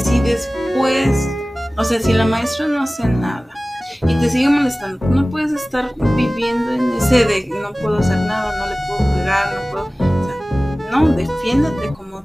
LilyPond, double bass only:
\new Staff \with { instrumentName = "Double bass" } { \clef bass \time 4/4 \key fis \minor \tempo 4 = 120 cis,8 r4. cis,8 r4. | fis,,8 r4. b,,8 r4. | e,8 r4. fis,,8 r4. | gis,,8 r4. cis,8 r4. |
fis,,8 r4. cis,8 r4. | fis,,8 r8 cis,8 r8 e,8 r8 b,,8 d,8 | }